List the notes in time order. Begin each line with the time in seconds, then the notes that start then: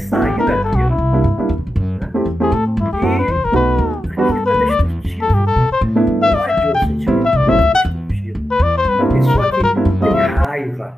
Already playing: G1
0.12 A3 B3 D4 E4 F#4
0.22 A1 G4
0.37 A3 B3 D4 E4 A#4, muted upright bass stroke
0.47 G1 B4
0.64 A4
0.73 B1 F#4
0.90 E4
0.98 C2
1.12 G3 A#3 D4 E4
1.24 G2
1.38 G3 A#3 D4 E4, muted upright bass stroke
1.49 E2
1.58 C2
1.67 A#1
1.76 F#2
2.02 F2
2.14 A3 C4 E4 G4
2.26 E2
2.40 A3 C4 E4 G4 G#4
2.52 A2 A4
2.67 C4
2.77 G2 E4
2.85 F2
2.92 E2 G4
3.02 F#2 A3 C4 E4 F#4 A4
3.19 B4
3.28 E2 C5
3.36 C2
3.44 A1 A#4
3.52 B1 A3 B3 D#4 F#4 B4
3.78 D#2
4.04 E2
4.17 G3 B3 D4 F#4 B4
4.29 G2 A4
4.46 B4
4.54 D2
4.69 D5
4.79 E2
5.05 F2
5.21 A4
5.30 G2
5.34 G4
5.47 A4
5.56 B2
5.70 C5, muted upright bass stroke
5.81 A2
5.95 A3 B3 D4 E4
6.07 G2
6.22 E5
6.32 F#2 D5
6.48 E5
6.57 E2
6.75 G5
6.82 D2
7.07 A1 G3 B3 C4 E4
7.25 E5
7.33 C2 D5
7.41 A1
7.47 G1 F#3 A3 C4 E4 E5
7.59 D2
7.74 F#5, muted upright bass stroke
7.85 E2
8.09 G2
8.35 D2
8.51 B4
8.59 E2 D5
8.77 C5
8.85 G2 B4
8.99 G3 A#3 C4 D4 E4
9.10 C3
9.27 A#4
9.35 A#2 D5
9.50 C5, muted upright bass stroke
9.60 G2 A#4
9.76 G3 A#3 C4 D4 E4
9.85 F#2
10.00 G3 A3 C4 E4 F4 D#5
10.11 F2 E5
10.28 G4
10.36 D2 C5